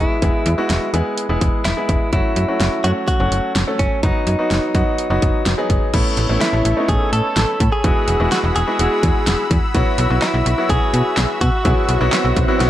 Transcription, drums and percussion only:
0.22 kick loud
0.22 closed hi-hat medium
0.46 closed hi-hat medium
0.70 snare loud
0.70 closed hi-hat medium
0.94 closed hi-hat medium
1.18 closed hi-hat medium
1.41 kick medium
1.41 closed hi-hat medium
1.65 snare loud
1.65 closed hi-hat medium
1.89 kick medium
1.89 closed hi-hat medium
2.13 kick loud
2.13 closed hi-hat medium
2.36 closed hi-hat medium
2.60 snare loud
2.60 closed hi-hat medium
2.84 closed hi-hat medium
3.08 kick loud
3.08 closed hi-hat medium
3.32 closed hi-hat medium
3.55 snare loud
3.55 closed hi-hat medium
3.79 kick medium
3.79 closed hi-hat medium
4.03 kick loud
4.03 closed hi-hat medium
4.27 closed hi-hat medium
4.51 snare loud
4.51 closed hi-hat medium
4.75 kick medium
4.75 closed hi-hat medium
4.98 closed hi-hat medium
5.22 kick medium
5.22 closed hi-hat medium
5.46 snare loud
5.46 closed hi-hat medium
5.70 kick medium
5.70 closed hi-hat medium
5.94 kick loud
5.94 closed hi-hat medium
5.94 crash medium
6.17 closed hi-hat medium
6.41 snare loud
6.41 closed hi-hat medium
6.65 closed hi-hat medium
6.89 kick loud
6.89 closed hi-hat medium
7.13 closed hi-hat medium
7.36 snare loud
7.36 closed hi-hat medium
7.60 kick medium
7.60 closed hi-hat medium
7.84 kick loud
7.84 closed hi-hat medium
8.08 closed hi-hat medium
8.32 snare loud
8.32 closed hi-hat medium
8.56 closed hi-hat medium
8.79 closed hi-hat medium
9.03 kick medium
9.03 closed hi-hat medium
9.27 snare loud
9.27 closed hi-hat medium
9.51 kick medium
9.51 closed hi-hat medium
9.75 kick loud
9.75 closed hi-hat medium
9.98 closed hi-hat medium
10.22 snare loud
10.22 clap medium
10.22 closed hi-hat medium
10.46 closed hi-hat medium
10.69 kick loud
10.69 closed hi-hat medium
10.94 closed hi-hat medium
11.17 snare loud
11.17 clap loud
11.17 closed hi-hat medium
11.41 kick medium
11.41 closed hi-hat medium
11.65 kick loud
11.65 closed hi-hat medium
11.89 closed hi-hat medium
12.13 snare loud
12.13 clap medium
12.13 closed hi-hat medium
12.36 kick medium
12.36 closed hi-hat medium
12.60 snare medium
12.60 closed hi-hat medium

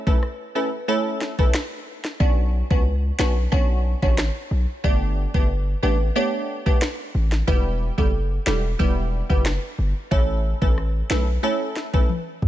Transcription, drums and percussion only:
0.07 kick loud
0.23 cross-stick medium
1.21 snare medium
1.39 kick medium
1.54 finger snap medium
1.54 cross-stick medium
1.54 snare loud
2.05 snare medium
2.20 kick loud
2.71 kick medium
3.19 finger snap medium
3.19 snare loud
3.52 kick medium
4.03 kick medium
4.18 finger snap medium
4.18 cross-stick medium
4.18 snare loud
4.84 kick loud
5.34 kick loud
6.66 kick medium
6.82 finger snap medium
6.82 cross-stick medium
6.82 snare loud
7.32 snare medium
7.48 kick loud
7.98 kick loud
8.47 finger snap medium
8.47 snare loud
8.80 kick medium
9.30 kick medium
9.46 finger snap medium
9.46 cross-stick medium
9.46 snare loud
10.12 kick loud
10.62 kick loud
10.78 cross-stick medium
11.11 finger snap medium
11.11 snare loud
11.76 snare medium
11.94 kick medium
12.09 high tom medium
12.42 mid tom medium

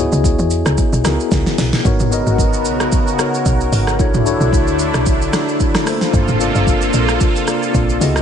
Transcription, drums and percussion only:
0.12 shaker medium
0.24 kick loud
0.24 shaker medium
0.39 shaker medium
0.51 shaker medium
0.66 cross-stick medium
0.66 shaker medium
0.78 kick loud
0.78 shaker medium
0.93 shaker medium
1.05 cross-stick loud
1.05 snare medium
1.05 shaker loud
1.20 shaker medium
1.31 kick loud
1.31 snare medium
1.31 shaker medium
1.46 snare medium
1.46 shaker medium
1.58 snare loud
1.58 open hi-hat medium
1.58 shaker medium
1.73 snare loud
1.73 shaker soft
1.85 kick loud
1.85 shaker medium
2.00 mid tom loud
2.00 shaker medium
2.12 shaker medium
2.27 shaker medium
2.38 kick medium
2.38 shaker medium
2.53 shaker medium
2.65 shaker medium
2.80 cross-stick medium
2.80 shaker medium
2.92 kick loud
2.92 shaker medium
3.07 shaker medium
3.19 cross-stick loud
3.19 shaker loud
3.34 shaker medium
3.46 kick loud
3.46 shaker medium
3.61 shaker medium
3.73 open hi-hat medium
3.73 shaker medium
3.87 cross-stick medium
3.87 shaker soft
3.99 kick loud
3.99 shaker medium
4.14 mid tom loud
4.14 shaker medium
4.26 shaker medium
4.41 shaker medium
4.53 kick loud
4.53 shaker medium
4.67 shaker medium
4.79 shaker medium
4.94 cross-stick medium
4.94 shaker medium
5.06 kick loud
5.06 shaker medium
5.22 shaker medium
5.33 cross-stick loud
5.33 snare medium
5.33 shaker loud
5.49 shaker medium
5.60 kick loud
5.60 shaker medium
5.75 cross-stick loud
5.75 snare medium
5.75 shaker medium
5.87 cross-stick loud
5.87 open hi-hat medium
5.87 shaker medium
6.01 snare medium
6.01 shaker medium
6.14 kick loud
6.14 shaker medium
6.28 mid tom loud
6.28 shaker medium
6.40 shaker medium
6.55 shaker medium
6.67 kick loud
6.67 shaker medium
6.82 shaker medium
6.93 shaker medium
7.09 cross-stick medium
7.09 shaker medium
7.21 kick loud
7.21 shaker medium
7.36 shaker medium
7.48 cross-stick loud
7.48 shaker loud
7.63 shaker medium
7.74 kick medium
7.74 shaker medium
7.89 shaker medium
8.01 open hi-hat medium
8.01 shaker medium
8.16 cross-stick medium
8.16 shaker soft

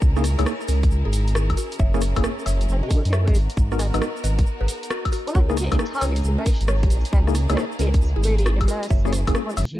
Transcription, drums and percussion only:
0.02 kick loud
0.02 shaker medium
0.16 cross-stick medium
0.16 shaker soft
0.24 cross-stick medium
0.24 open hi-hat loud
0.24 shaker loud
0.39 cross-stick medium
0.39 closed hi-hat medium
0.39 high woodblock medium
0.39 shaker soft
0.46 cross-stick loud
0.46 shaker medium
0.61 shaker soft
0.68 open hi-hat loud
0.68 shaker loud
0.83 kick loud
0.83 closed hi-hat medium
0.83 shaker soft
0.91 shaker medium
1.13 open hi-hat loud
1.13 shaker medium
1.28 closed hi-hat medium
1.28 shaker soft
1.35 cross-stick loud
1.35 shaker medium
1.50 kick medium
1.50 closed hi-hat soft
1.50 high woodblock medium
1.57 open hi-hat loud
1.57 shaker loud
1.72 closed hi-hat medium
1.72 shaker soft
1.79 kick loud
1.79 shaker medium
1.94 cross-stick medium
1.94 shaker soft
2.01 cross-stick medium
2.01 open hi-hat loud
2.01 shaker loud
2.16 kick medium
2.16 cross-stick medium
2.16 closed hi-hat medium
2.16 high woodblock medium
2.16 shaker soft
2.24 cross-stick loud
2.24 shaker medium
2.39 shaker soft
2.46 open hi-hat loud
2.46 high woodblock medium
2.46 shaker loud
2.61 closed hi-hat medium
2.61 shaker soft
2.69 shaker medium
2.91 kick loud
2.91 open hi-hat loud
2.91 shaker loud
3.05 closed hi-hat medium
3.05 shaker soft
3.13 cross-stick loud
3.13 shaker medium
3.27 kick loud
3.27 closed hi-hat soft
3.34 open hi-hat loud
3.34 shaker loud
3.50 closed hi-hat medium
3.50 shaker soft
3.57 kick loud
3.57 shaker medium
3.72 cross-stick medium
3.72 shaker soft
3.79 cross-stick medium
3.79 open hi-hat loud
3.79 shaker medium
3.94 cross-stick medium
3.94 closed hi-hat medium
3.94 high woodblock medium
3.94 shaker soft
4.02 cross-stick loud
4.02 shaker soft
4.17 shaker soft
4.24 open hi-hat loud
4.24 shaker loud
4.39 kick loud
4.39 closed hi-hat medium
4.39 shaker soft
4.46 shaker medium
4.68 open hi-hat loud
4.68 shaker loud
4.83 closed hi-hat medium
4.83 shaker soft
4.90 cross-stick loud
4.90 shaker medium
5.05 kick medium
5.05 closed hi-hat soft
5.05 high woodblock medium
5.12 open hi-hat medium
5.12 shaker medium
5.27 closed hi-hat medium
5.27 shaker soft
5.35 kick loud
5.35 shaker medium
5.50 cross-stick medium
5.50 shaker soft
5.57 cross-stick medium
5.57 open hi-hat loud
5.57 shaker loud
5.72 kick medium
5.72 cross-stick medium
5.72 closed hi-hat medium
5.72 high woodblock medium
5.72 shaker soft
5.79 cross-stick loud
5.79 shaker medium
5.94 shaker soft
6.01 open hi-hat loud
6.01 high woodblock medium
6.01 shaker medium
6.16 closed hi-hat medium
6.16 shaker soft
6.24 shaker medium
6.46 kick loud
6.46 open hi-hat loud
6.46 shaker medium
6.61 closed hi-hat medium
6.61 shaker soft
6.68 cross-stick loud
6.68 shaker medium
6.83 kick loud
6.83 closed hi-hat medium
6.90 open hi-hat loud
6.90 shaker medium
7.05 closed hi-hat medium
7.05 shaker soft
7.13 kick loud
7.13 shaker soft
7.27 cross-stick medium
7.27 shaker soft
7.35 cross-stick medium
7.35 open hi-hat loud
7.35 shaker medium
7.49 cross-stick medium
7.49 closed hi-hat medium
7.49 high woodblock medium
7.49 shaker soft
7.57 cross-stick loud
7.57 shaker soft
7.72 shaker soft
7.79 open hi-hat loud
7.79 shaker medium
7.94 kick loud
7.94 closed hi-hat medium
7.94 shaker soft
8.01 shaker medium
8.23 open hi-hat loud
8.23 shaker medium
8.38 closed hi-hat medium
8.38 shaker soft
8.46 cross-stick loud
8.46 shaker medium
8.61 kick medium
8.61 closed hi-hat medium
8.61 high woodblock medium
8.68 open hi-hat loud
8.68 shaker loud
8.83 closed hi-hat medium
8.83 shaker soft
8.90 kick loud
8.90 shaker medium
9.05 cross-stick medium
9.05 shaker soft
9.13 cross-stick medium
9.13 open hi-hat loud
9.13 shaker medium
9.27 kick medium
9.27 cross-stick medium
9.27 closed hi-hat medium
9.27 high woodblock medium
9.27 shaker soft
9.35 cross-stick loud
9.35 shaker soft
9.50 shaker soft
9.57 open hi-hat loud
9.57 high woodblock medium
9.57 shaker loud

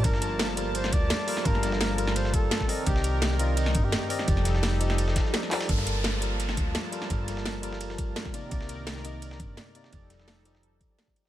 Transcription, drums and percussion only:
0.04 kick loud
0.04 closed hi-hat medium
0.04 ride medium
0.14 snare medium
0.22 closed hi-hat medium
0.22 ride medium
0.39 snare loud
0.39 closed hi-hat medium
0.39 ride medium
0.49 snare soft
0.57 closed hi-hat loud
0.57 ride medium
0.75 closed hi-hat medium
0.75 ride medium
0.84 snare medium
0.84 snare soft
0.92 kick loud
0.92 closed hi-hat medium
0.92 ride medium
1.10 snare loud
1.10 closed hi-hat medium
1.10 ride medium
1.28 open hi-hat medium
1.28 ride medium
1.37 snare medium
1.37 snare soft
1.45 kick loud
1.45 closed hi-hat medium
1.45 ride medium
1.55 snare soft
1.63 snare medium
1.63 closed hi-hat medium
1.63 ride medium
1.72 snare medium
1.81 snare loud
1.81 closed hi-hat medium
1.81 open hi-hat medium
1.98 closed hi-hat medium
1.98 ride medium
2.07 snare soft
2.07 snare medium
2.16 closed hi-hat medium
2.16 ride medium
2.25 snare medium
2.34 kick loud
2.34 closed hi-hat medium
2.34 ride medium
2.51 snare loud
2.51 closed hi-hat medium
2.51 ride medium
2.60 kick medium
2.60 snare medium
2.60 snare soft
2.69 open hi-hat medium
2.69 ride medium
2.86 kick loud
2.86 closed hi-hat medium
2.86 ride medium
2.96 snare medium
3.04 closed hi-hat medium
3.04 ride medium
3.22 snare loud
3.22 closed hi-hat medium
3.22 ride medium
3.31 snare soft
3.39 closed hi-hat loud
3.39 ride medium
3.57 closed hi-hat medium
3.57 ride medium
3.66 snare medium
3.66 snare soft
3.75 kick loud
3.75 closed hi-hat loud
3.75 ride medium
3.92 snare loud
3.92 closed hi-hat medium
3.92 ride medium
4.10 open hi-hat medium
4.10 ride medium
4.19 snare medium
4.19 snare soft
4.28 kick loud
4.28 closed hi-hat medium
4.28 ride medium
4.37 snare soft
4.45 snare medium
4.45 closed hi-hat loud
4.45 ride medium
4.55 snare medium
4.63 snare loud
4.63 closed hi-hat medium
4.63 open hi-hat medium
4.81 closed hi-hat loud
4.81 ride medium
4.90 snare medium
4.98 closed hi-hat medium
4.98 ride medium
5.08 snare soft
5.16 kick loud
5.16 snare loud
5.16 closed hi-hat loud
5.16 ride medium
5.25 snare soft
5.34 snare loud
5.34 closed hi-hat medium
5.34 ride medium
5.43 snare soft
5.51 snare loud
5.51 clap loud
5.51 open hi-hat medium
5.51 ride medium
5.61 snare loud
5.61 ride medium
5.69 kick loud
5.69 closed hi-hat medium
5.69 ride medium
5.78 snare medium
5.87 closed hi-hat medium
5.87 ride medium
6.04 snare loud
6.04 closed hi-hat medium
6.04 ride medium
6.14 snare soft
6.22 closed hi-hat medium
6.22 ride medium
6.40 closed hi-hat medium
6.40 ride medium
6.49 snare medium
6.49 snare soft
6.57 kick loud
6.57 closed hi-hat loud
6.57 ride medium
6.75 snare loud
6.75 closed hi-hat medium
6.75 ride medium
6.93 closed hi-hat loud
6.93 ride medium
7.02 snare medium
7.02 snare soft
7.10 kick loud
7.10 closed hi-hat medium
7.10 ride medium
7.28 snare soft
7.28 closed hi-hat medium
7.28 ride medium
7.37 snare medium
7.46 snare loud
7.46 closed hi-hat medium
7.46 open hi-hat medium
7.63 closed hi-hat medium
7.63 ride medium
7.72 snare soft
7.81 closed hi-hat medium
7.81 ride medium
7.90 snare soft
7.98 kick loud
7.98 closed hi-hat medium
7.98 ride medium
8.16 snare loud
8.16 closed hi-hat medium
8.16 ride medium
8.25 kick medium
8.25 snare soft
8.34 closed hi-hat medium
8.34 ride medium
8.51 kick loud
8.51 closed hi-hat medium
8.51 ride medium
8.61 snare medium
8.69 closed hi-hat medium
8.69 ride medium
8.87 snare loud
8.87 closed hi-hat medium
8.87 ride medium
8.96 snare soft
9.05 closed hi-hat medium
9.05 ride medium
9.22 closed hi-hat medium
9.22 ride medium
9.31 snare medium
9.40 kick loud
9.40 closed hi-hat medium
9.40 ride medium
9.57 snare loud
9.57 closed hi-hat medium
9.57 ride medium
9.75 closed hi-hat medium
9.75 ride medium
9.84 snare soft
9.93 kick loud
9.93 closed hi-hat medium
9.93 ride medium
10.10 snare soft
10.10 closed hi-hat medium
10.10 ride medium
10.19 snare soft
10.28 snare loud
10.28 closed hi-hat medium
10.28 open hi-hat medium
10.45 closed hi-hat medium
10.45 ride medium
10.55 snare soft
10.63 closed hi-hat medium
10.81 kick loud
10.81 closed hi-hat medium
10.81 ride medium
10.99 snare loud
10.99 closed hi-hat medium
10.99 ride medium
11.07 kick medium
11.07 snare soft
11.16 closed hi-hat medium
11.16 ride medium

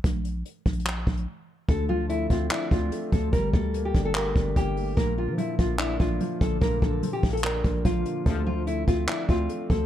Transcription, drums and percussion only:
0.04 kick loud
0.04 closed hi-hat medium
0.25 closed hi-hat medium
0.45 closed hi-hat medium
0.66 kick medium
0.66 closed hi-hat medium
0.73 closed hi-hat medium
0.80 closed hi-hat medium
0.86 clap loud
0.86 closed hi-hat medium
1.07 kick loud
1.07 closed hi-hat soft
1.17 closed hi-hat soft
1.69 kick loud
1.69 closed hi-hat medium
2.10 closed hi-hat medium
2.30 kick medium
2.30 closed hi-hat medium
2.51 clap loud
2.51 closed hi-hat medium
2.71 kick loud
2.71 closed hi-hat medium
2.92 closed hi-hat medium
3.12 kick loud
3.12 closed hi-hat medium
3.33 kick loud
3.33 closed hi-hat medium
3.53 kick loud
3.74 closed hi-hat medium
3.95 kick medium
3.95 closed hi-hat medium
4.15 clap loud
4.15 closed hi-hat medium
4.36 kick loud
4.36 closed hi-hat medium
4.56 kick loud
4.56 closed hi-hat medium
4.77 open hi-hat medium
4.97 kick loud
4.97 closed hi-hat medium
5.38 closed hi-hat medium
5.59 kick medium
5.59 closed hi-hat medium
5.79 clap loud
5.79 closed hi-hat medium
6.00 kick loud
6.00 closed hi-hat medium
6.21 closed hi-hat medium
6.41 kick loud
6.41 closed hi-hat medium
6.62 kick loud
6.62 closed hi-hat medium
6.82 kick loud
7.03 closed hi-hat medium
7.23 kick medium
7.23 closed hi-hat soft
7.23 open hi-hat medium
7.30 closed hi-hat medium
7.37 closed hi-hat medium
7.44 clap loud
7.44 closed hi-hat medium
7.64 kick loud
7.64 closed hi-hat medium
7.85 kick loud
7.85 closed hi-hat medium
8.06 closed hi-hat medium
8.26 kick loud
8.26 closed hi-hat medium
8.67 closed hi-hat medium
8.88 kick medium
8.88 closed hi-hat medium
9.08 clap loud
9.08 closed hi-hat medium
9.29 kick loud
9.29 closed hi-hat medium
9.49 closed hi-hat medium
9.70 kick loud
9.70 closed hi-hat medium

